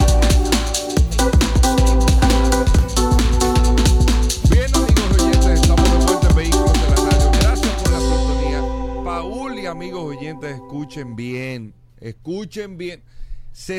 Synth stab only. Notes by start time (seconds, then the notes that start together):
Already playing: D4 F#4 G4
1.19 C4 G4 B4
1.63 C4 G4 B4
2.22 C4 G4 B4
2.52 C4 G4 B4
2.97 B3 F#4 A4
3.41 B3 F#4 A4
4.74 C4 E4 G4
5.19 C4 E4 G4
5.77 C4 E4 G4
6.07 D4 F#4 G4
6.52 D4 F#4 G4
6.97 D4 F#4 G4
7.85 C4 G4 B4